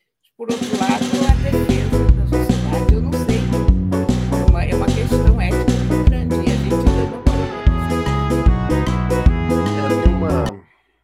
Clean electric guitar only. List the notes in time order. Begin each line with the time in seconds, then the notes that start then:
1.52 B3 E4 G#4
1.92 B3 E4 G#4
2.32 D#4 F#4 B4
2.49 muted clean electric guitar stroke
2.72 D#4 F#4 B4
3.12 B3 E4 G#4
3.28 muted clean electric guitar stroke
3.51 B3 E4 G#4
3.92 C#4 F#4 A4
4.31 C#4 F#4 A4
4.71 B3 E4 G#4
5.10 B3 E4 G#4
5.51 D#4 F#4 B4
5.68 muted clean electric guitar stroke
5.90 D#4 F#4 B4
6.30 B3 E4 G#4
6.46 muted clean electric guitar stroke
6.70 B3 E4 G#4
6.86 C#4 F#4 A4
7.26 C#4 F#4 A4
7.90 B3 E4 G#4
8.30 B3 E4 G#4
8.69 D#4 F#4 B4
8.86 muted clean electric guitar stroke
9.09 D#4 F#4 B4
9.49 B3 E4 G#4
9.66 muted clean electric guitar stroke
9.89 B3 E4 G#4
10.28 C#4 F#4 A4